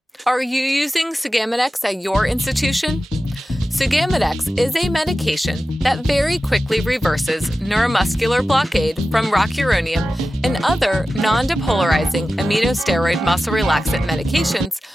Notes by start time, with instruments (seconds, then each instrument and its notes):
0.19 closed hi-hat
0.69 closed hi-hat
1.18 closed hi-hat
1.67 closed hi-hat
2.14 fingered electric bass A#1, clean electric guitar D#3, kick, closed hi-hat, shekere
2.28 kick, shekere
2.39 clean electric guitar C#3, closed hi-hat, shekere
2.52 fingered electric bass C#2, closed hi-hat, shekere
2.63 clean electric guitar F3, closed hi-hat, shekere
2.77 shekere
2.88 fingered electric bass G#1, clean electric guitar F3, closed hi-hat, shekere
3.01 muted fingered electric bass stroke, closed hi-hat, shekere
3.11 fingered electric bass A#1, clean electric guitar D#3, closed hi-hat, shekere
3.25 clean electric guitar C#3, shekere
3.36 closed hi-hat, shekere
3.50 fingered electric bass A#1, clean electric guitar C3, shekere
3.60 kick, closed hi-hat, shekere
3.73 clean electric guitar C#3, shekere
3.83 fingered electric bass F2, kick, closed hi-hat, shekere
3.98 clean electric guitar C#3, closed hi-hat, shekere
4.09 fingered electric bass D#2, clean electric guitar F3, kick, closed hi-hat, shekere
4.22 kick, shekere
4.32 clean electric guitar D#3, closed hi-hat, shekere
4.46 fingered electric bass G2, closed hi-hat, shekere
4.56 clean electric guitar D#3, closed hi-hat, shekere
4.71 shekere
4.80 fingered electric bass C#2, kick, closed hi-hat, shekere
4.84 clean electric guitar G3
4.95 muted fingered electric bass stroke, closed hi-hat, shekere
5.06 fingered electric bass D#2, clean electric guitar G3, closed hi-hat, shekere
5.20 clean electric guitar D#3, shekere
5.32 closed hi-hat, shekere
5.45 fingered electric bass D#2, clean electric guitar F3, closed hi-hat, shekere
5.55 closed hi-hat, shekere
5.69 clean electric guitar D#3, shekere
5.81 fingered electric bass F2, kick, closed hi-hat, shekere
5.93 clean electric guitar D#3, closed hi-hat, shekere
6.05 fingered electric bass A#1, clean electric guitar D#3, kick, closed hi-hat, shekere
6.19 kick, snare, shekere
6.29 clean electric guitar C#3, closed hi-hat, shekere
6.43 fingered electric bass C#2, closed hi-hat, shekere
6.52 clean electric guitar C#3, closed hi-hat, shekere
6.68 snare, shekere
6.77 fingered electric bass G#1, clean electric guitar F3, closed hi-hat, shekere
6.91 muted fingered electric bass stroke, closed hi-hat, shekere
7.02 fingered electric bass A#1, clean electric guitar D#3, closed hi-hat, shekere
7.16 clean electric guitar C#3, shekere
7.26 snare, closed hi-hat, shekere
7.40 fingered electric bass A#1, clean electric guitar C3, snare, shekere
7.51 kick, closed hi-hat, shekere
7.65 muted clean electric guitar stroke, shekere
7.75 fingered electric bass F2, kick, snare, closed hi-hat, shekere
7.89 clean electric guitar C#3, closed hi-hat, shekere
8.00 fingered electric bass D#2, clean electric guitar F3, kick, closed hi-hat, shekere
8.14 kick, shekere
8.24 clean electric guitar D#3, snare, closed hi-hat, shekere
8.38 fingered electric bass G2, closed hi-hat, shekere
8.49 clean electric guitar D#3, closed hi-hat, shekere
8.64 snare, shekere
8.73 fingered electric bass C#2, clean electric guitar G3, kick, closed hi-hat, shekere
8.87 muted fingered electric bass stroke, closed hi-hat, shekere
8.98 fingered electric bass D#2, clean electric guitar G3, closed hi-hat, shekere
9.11 clean electric guitar D#3, shekere
9.23 snare, closed hi-hat, shekere
9.35 fingered electric bass D#2, clean electric guitar F3, snare, closed hi-hat, shekere
9.46 closed hi-hat, shekere
9.59 clean electric guitar D#3, shekere
9.71 fingered electric bass A#1, kick, snare, closed hi-hat, shekere
9.85 muted clean electric guitar stroke, closed hi-hat, shekere
9.95 fingered electric bass A#1, clean electric guitar D#3 F3 G#3 C#4, kick, closed hi-hat, shekere
10.09 kick, shekere
10.19 clean electric guitar C#3, closed hi-hat, high conga, shekere
10.33 fingered electric bass C#2, closed hi-hat, shekere
10.44 clean electric guitar F3 G#3 C#4, closed hi-hat, shekere
10.58 snare, shekere
10.68 fingered electric bass G#1, muted clean electric guitar stroke, closed hi-hat, high conga, shekere
10.82 clean electric guitar C#4, muted clean electric guitar stroke, muted fingered electric bass stroke, closed hi-hat, shekere
10.93 fingered electric bass A#1, clean electric guitar D#3, closed hi-hat, shekere
11.06 clean electric guitar C#3, snare, shekere
11.17 clean electric guitar F3 G#3 C#4, snare, closed hi-hat, high conga, shekere
11.30 fingered electric bass A#1, clean electric guitar C3, snare, shekere
11.42 kick, closed hi-hat, shekere
11.55 clean electric guitar C#3, high conga, shekere
11.67 fingered electric bass F2, clean electric guitar F3 G#3 C#4, kick, closed hi-hat, shekere
11.80 clean electric guitar C#3, closed hi-hat, high conga, shekere
11.90 fingered electric bass D#2, clean electric guitar F3 A#3 C#4 G4, kick, closed hi-hat, shekere
12.04 kick, shekere
12.15 clean electric guitar D#3, closed hi-hat, high conga, shekere
12.28 fingered electric bass G2, snare, closed hi-hat, shekere
12.39 clean electric guitar D#3 A#3 C#4 G4, closed hi-hat, shekere
12.54 snare, shekere
12.63 fingered electric bass C#2, clean electric guitar G3, kick, open hi-hat, high conga, shekere
12.77 clean electric guitar C#4 G4, muted fingered electric bass stroke, closed hi-hat, shekere
12.87 fingered electric bass D#2, clean electric guitar G3, closed hi-hat, high conga, shekere
13.01 clean electric guitar D#3, shekere
13.12 clean electric guitar A#3 C#4 G4, snare, closed hi-hat, high conga, shekere
13.25 fingered electric bass D#2, clean electric guitar F3, snare, closed hi-hat, shekere
13.37 closed hi-hat, shekere
13.50 clean electric guitar D#3, high conga, shekere
13.62 fingered electric bass A#1, clean electric guitar A#3 C#4 G4, kick, open hi-hat, shekere
13.75 clean electric guitar D#3, closed hi-hat, shekere
13.85 fingered electric bass A#1, clean electric guitar D#3 F3 A#3 C#4, muted clean electric guitar stroke, kick, closed hi-hat, shekere
14.01 kick, snare, shekere
14.10 clean electric guitar C#3, closed hi-hat, high conga, shekere
14.24 fingered electric bass C#2, closed hi-hat, high conga, shekere
14.35 clean electric guitar F3 A#3 C#4 G#4, closed hi-hat, shekere
14.49 snare, shekere
14.60 fingered electric bass G#1, clean electric guitar F3, closed hi-hat, high conga, shekere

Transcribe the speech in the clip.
Are you using Sugammadex at your institution? Sugammadex is a medication that very quickly reverses neuromuscular blockade from rocuronium and other non depolarizing aminosteroid muscle relaxant medications